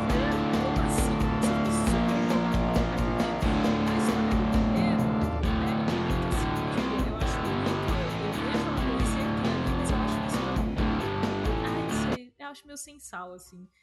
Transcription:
Already playing: overdriven electric guitar D3, transistor combo organ F4 A4 D5
0.08 picked electric bass D1, overdriven electric guitar D2 A2, kick, snare, ride, shaker
0.13 overdriven electric guitar D3
0.31 ride, shaker
0.53 picked electric bass D1, snare, ride, shaker
0.76 picked electric bass D1, kick, ride, shaker
0.97 picked electric bass D1, kick, snare, ride, shaker
1.20 picked electric bass D1, kick, ride, shaker
1.24 transistor combo organ A5
1.43 picked electric bass D1, transistor combo organ F5, snare, ride, shaker
1.65 picked electric bass D1, transistor combo organ E5, ride, shaker
1.85 picked electric bass A#1, overdriven electric guitar A#2, transistor combo organ F4, kick, snare, ride, shaker
1.90 overdriven electric guitar F3 A#3, transistor combo organ A#4 D5
2.08 picked electric bass G2, ride, shaker
2.29 snare, ride, shaker
2.33 picked electric bass A#1
2.52 picked electric bass A#1, kick, ride, shaker
2.74 picked electric bass A#1, kick, snare, ride, shaker
2.97 picked electric bass A#1, kick, ride, shaker
3.18 picked electric bass A#1, snare, ride, shaker
3.40 picked electric bass D1, overdriven electric guitar D2, transistor combo organ F4 A4, kick, crash, shaker
3.45 overdriven electric guitar A2 D3, transistor combo organ D5
3.64 picked electric bass D1, snare, shaker
3.87 ride, shaker
4.08 picked electric bass D1, snare, ride, shaker
4.31 picked electric bass D1, kick, ride, shaker
4.52 picked electric bass D1, kick, snare, shaker
4.76 picked electric bass D1, high tom, shaker
4.88 high tom
4.99 picked electric bass D1, mid tom, shaker
5.20 picked electric bass D1, floor tom, shaker
5.33 floor tom
5.43 picked electric bass D1, overdriven electric guitar D2 A2 D3, kick, crash, shaker
5.67 shaker
5.88 picked electric bass F1, overdriven electric guitar F2 C3 F3, snare, crash, shaker
6.10 kick, shaker
6.23 shaker
6.31 picked electric bass D1, overdriven electric guitar D2 A2 D3, kick, crash, shaker
6.56 shaker
6.67 shaker
6.76 picked electric bass C2, overdriven electric guitar C3 G3 C4, snare, crash, shaker
6.99 picked electric bass D1, overdriven electric guitar D2 A2, kick, shaker
7.20 picked electric bass D1, overdriven electric guitar D2 A2 D3, kick, crash, shaker
7.44 picked electric bass G1, overdriven electric guitar G2 D3 G3, shaker
7.66 snare, crash, shaker
7.88 picked electric bass A1, overdriven electric guitar A2 E3 A3, kick, crash, shaker
7.99 shaker
8.10 crash, shaker
8.33 picked electric bass D1, overdriven electric guitar D2 A2 D3, shaker
8.44 shaker
8.54 snare, crash, shaker
8.77 picked electric bass C2, overdriven electric guitar C3 G3 C4, kick, shaker
8.99 picked electric bass D1, overdriven electric guitar D2 A2 D3, kick, crash, shaker
9.20 shaker
9.43 picked electric bass F1, overdriven electric guitar F2 C3 F3, snare, crash, shaker
9.67 kick, shaker
9.78 shaker
9.87 picked electric bass D1, overdriven electric guitar D2 A2 D3, kick, crash, shaker
10.12 shaker
10.22 shaker
10.33 picked electric bass C2, overdriven electric guitar C3 G3 C4, snare, crash, shaker
10.55 picked electric bass D1, overdriven electric guitar D2 A2, kick, shaker
10.77 picked electric bass D1, overdriven electric guitar D2 A2 D3, kick, crash, shaker
10.99 overdriven electric guitar G2 D3 G3, shaker
11.04 picked electric bass G1
11.23 snare, crash, shaker
11.45 picked electric bass A1, overdriven electric guitar A2 E3 A3, kick, shaker
11.57 shaker
11.66 crash, shaker
11.89 overdriven electric guitar D2 A2 D3, shaker
11.93 picked electric bass D1
12.00 shaker
12.12 snare, crash, shaker

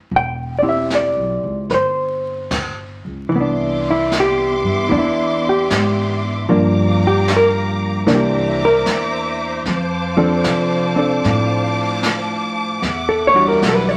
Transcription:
Already playing: hollow-body jazz guitar C4 E4 G4 B4
0.10 upright bass E1, brush sweep
0.16 hollow-body jazz guitar G5
0.59 hollow-body jazz guitar C4 D5
0.63 hollow-body jazz guitar E4 G4
0.69 hollow-body jazz guitar E5
0.90 snare, hi-hat pedal
0.95 hollow-body jazz guitar D5
1.16 upright bass B1
1.43 upright bass C#2
1.70 upright bass G1, hollow-body jazz guitar B4, brush sweep, snare
1.74 hollow-body jazz guitar C5
2.51 kick, snare, hi-hat pedal, crash
3.05 upright bass C#2
3.29 upright bass C2, hollow-body jazz guitar E3, string section B3 E5 C6 D6, brush sweep
3.36 hollow-body jazz guitar B3
3.41 hollow-body jazz guitar D4
3.90 hollow-body jazz guitar E4
4.11 snare, hi-hat pedal
4.20 hollow-body jazz guitar G4
4.63 upright bass G2
4.89 upright bass E2, hollow-body jazz guitar E3 B3 D4, brush sweep
4.98 hollow-body jazz guitar E4
5.49 hollow-body jazz guitar G4
5.70 upright bass G#2, snare, hi-hat pedal
6.46 upright bass G2, hollow-body jazz guitar F3 A#3, string section G4 F5 A#5 D6, brush sweep
6.50 hollow-body jazz guitar D4
7.07 hollow-body jazz guitar G4
7.28 snare, hi-hat pedal
7.36 hollow-body jazz guitar A#4
8.07 upright bass C2, hollow-body jazz guitar E3 A#3 D4, string section C5 E5 A#5 D6, brush sweep, snare
8.15 hollow-body jazz guitar G4
8.65 hollow-body jazz guitar A#4
8.86 upright bass E2, snare, hi-hat pedal
9.65 upright bass F2, string section F5 A5 D6, brush sweep, snare
10.17 hollow-body jazz guitar F3 C4 D4 A4
10.44 upright bass C3, snare, hi-hat pedal
10.96 hollow-body jazz guitar C4 D4 A4
11.24 upright bass A2, brush sweep, snare
12.03 snare, hi-hat pedal
12.82 upright bass E2, string section E5 F#5, brush sweep, snare
13.09 hollow-body jazz guitar A4
13.27 hollow-body jazz guitar C#5
13.34 hollow-body jazz guitar E3 G3 D4 F#4
13.48 hollow-body jazz guitar A#4
13.61 upright bass B1, snare, hi-hat pedal
13.69 hollow-body jazz guitar B4
13.89 hollow-body jazz guitar C#5

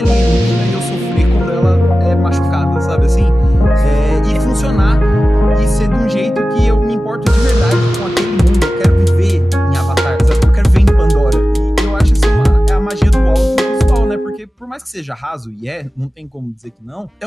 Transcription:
Already playing: harp C4 G#4
0.00 grand piano A#3 A#4
0.05 808-style bass A#1, analog synth pad C#3 F3 A#3 F4, harp A#4, grand piano C#5, downlifter
0.10 grand piano F5
0.39 808-style bass A#2
0.50 harp F4
1.18 808-style bass A#1
1.40 harp A#4
1.63 808-style bass F2
1.81 grand piano A#3 A#4
1.85 analog synth pad C#4, grand piano C#5
1.90 grand piano F5
2.31 harp C#4
2.76 harp A#4
2.98 808-style bass A#1
3.21 808-style bass A#1
3.43 808-style bass A#1
3.54 808-style bass A#1
3.61 grand piano G#3 G#4
3.66 808-style bass G#1, analog synth pad C3 D#3 G#3 D#4, harp G#4, grand piano C5
3.70 grand piano D#5
4.11 harp D#4
4.78 808-style bass G#1
5.01 harp G#4
5.12 808-style bass C3
5.24 808-style bass G#1
5.41 grand piano G#3 G#4
5.47 grand piano C5 D#5
5.69 808-style bass F#1
5.91 harp C4
6.36 harp G#4
6.59 808-style bass G#1
7.26 808-style bass A#1, harp A#4, kick, closed hi-hat, crash, downlifter
7.49 closed hi-hat
7.60 808-style bass A#2
7.71 harp F4, closed hi-hat
7.94 closed hi-hat
8.17 snare, closed hi-hat
8.39 808-style bass A#1, kick, closed hi-hat
8.47 closed hi-hat
8.54 closed hi-hat
8.62 harp A#4, snare, closed hi-hat
8.84 808-style bass F2, kick, closed hi-hat
9.07 closed hi-hat
9.30 closed hi-hat
9.52 harp C#4, closed hi-hat
9.75 open hi-hat
9.97 harp A#4, snare, closed hi-hat
10.20 808-style bass A#1, kick, closed hi-hat
10.27 snare, closed hi-hat
10.35 closed hi-hat
10.42 808-style bass A#1, kick, closed hi-hat
10.65 808-style bass A#1, kick, closed hi-hat
10.76 808-style bass A#1, kick
10.87 808-style bass G#1, harp G#4, kick, closed hi-hat
11.10 closed hi-hat
11.32 harp D#4, closed hi-hat
11.55 closed hi-hat
11.78 snare, closed hi-hat
12.00 808-style bass G#1, kick, closed hi-hat
12.08 closed hi-hat
12.15 closed hi-hat
12.22 harp G#4, snare, closed hi-hat
12.34 808-style bass C3
12.45 808-style bass G#1, kick, closed hi-hat
12.68 808-style bass F#1, closed hi-hat
12.91 closed hi-hat
13.02 808-style bass G#1, kick
13.13 harp C4, closed hi-hat
13.36 open hi-hat
13.58 harp G#4, snare, closed hi-hat
13.81 808-style bass G#1, kick, closed hi-hat
13.88 closed hi-hat
13.96 closed hi-hat

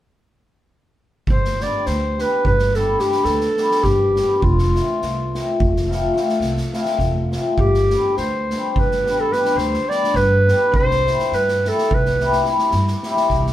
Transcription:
1.27 upright bass G1, clarinet C5, kick
1.45 snare
1.60 hammered dulcimer G3 B3 D4 G4, clarinet D5, snare
1.86 upright bass D2, clarinet C5, snare
2.18 hammered dulcimer G3 B3 D4 G4, clarinet B4, snare
2.45 upright bass G1, clarinet B4, kick
2.59 snare
2.74 hammered dulcimer G3 B3 D4 G4, clarinet A4, snare
2.99 hammered dulcimer G3 B3 D4 G4, clarinet G4, snare
3.12 snare
3.25 upright bass D2, clarinet A4, snare
3.41 snare
3.57 hammered dulcimer G3 B3 D4 G4, snare
3.71 snare
3.84 upright bass G1, clarinet G4, kick, snare
4.15 hammered dulcimer G3 B3 D4 G4, snare
4.37 clarinet G4
4.42 upright bass F1, clarinet F4, kick
4.58 snare
4.75 hammered dulcimer F3 A3 C4 F4, snare
5.02 upright bass C2, snare
5.34 hammered dulcimer F3 A3 C4 F4, snare
5.60 upright bass F1, kick
5.76 snare
5.88 hammered dulcimer F3 A3 C4 F4, snare
6.14 hammered dulcimer F3 A3 C4 F4, snare
6.29 snare
6.40 upright bass C2, snare
6.57 snare
6.73 hammered dulcimer F3 A3 C4 F4, snare
6.85 snare
6.99 upright bass F1, kick, snare
7.32 hammered dulcimer F3 A3 C4 F4, snare
7.58 upright bass G1, clarinet G4, kick
7.74 snare
7.90 hammered dulcimer G3 B3 D4 G4, snare
8.17 upright bass D2, clarinet C5, snare
8.50 hammered dulcimer G3 B3 D4 G4, snare
8.70 clarinet C5
8.76 upright bass G1, clarinet B4, kick
8.91 snare
9.05 hammered dulcimer G3 B3 D4 G4, snare
9.20 clarinet A4
9.30 hammered dulcimer G3 B3 D4 G4, clarinet B4, snare
9.45 snare
9.55 upright bass D2, clarinet C5, snare
9.74 snare
9.87 hammered dulcimer G3 B3 D4 G4, clarinet D5, snare
10.04 snare
10.14 upright bass G2, clarinet B4, kick, snare
10.46 hammered dulcimer G3 B3 D4 G4, snare
10.72 upright bass C2, clarinet C5, kick
10.91 snare
11.05 hammered dulcimer G3 C4 E4 G4, snare
11.19 snare
11.32 upright bass G2, clarinet B4, snare
11.48 snare
11.63 hammered dulcimer G3 C4 E4 G4, snare
11.68 clarinet A4
11.78 snare
11.91 upright bass C2, clarinet B4, kick
12.05 snare
12.20 hammered dulcimer G3 C4 E4 G4, snare
12.32 snare
12.45 hammered dulcimer G3 C4 E4 G4, snare
12.59 snare
12.71 upright bass G2, snare
12.88 snare
13.03 hammered dulcimer G3 C4 E4 G4, snare
13.17 snare
13.29 upright bass C2, kick, snare
13.47 snare

